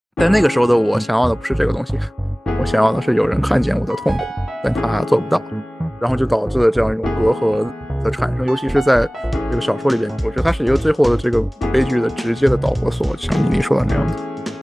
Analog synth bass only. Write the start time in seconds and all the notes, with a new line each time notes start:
0.18 A1
0.66 A2
0.75 A2
0.94 A2
1.23 E2
1.32 A1
1.51 A1
1.89 G#1
2.18 G1
2.46 F#1
2.94 C#2
3.23 C#2
3.32 C#2
3.61 B1
4.09 E1
4.18 F#1
4.37 F#1
4.66 A#1
4.75 A1
5.23 A2
5.32 A2
5.52 A2
5.80 E2
5.90 A1
6.09 A1
6.47 G#1
6.75 G1
7.03 F#1
7.51 C#2
7.80 C#2
7.90 C#2
8.18 B1
8.67 E1
8.76 F#1
8.95 F#1
9.24 A#1
9.33 A1
9.81 A2
9.90 A2
10.09 A2
10.38 E2
10.47 A1
10.67 A1
11.04 G#1
11.33 G1
11.62 F#1
12.09 C#2
12.38 C#2
12.47 C#2
12.76 B1
13.23 E1
13.33 F#1
13.51 F#1
13.80 A#1
13.89 A1
14.37 A2
14.47 A2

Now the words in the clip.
在那个时候的我想要的不是这个东西，我想要的是有人看见我的痛苦，但他做不到，然后就导致了这样一种隔阂的产生，尤其是在。这个小说里边，我觉得它是一个最后的这个悲剧的直接的导火索，就像妮妮说的那样的。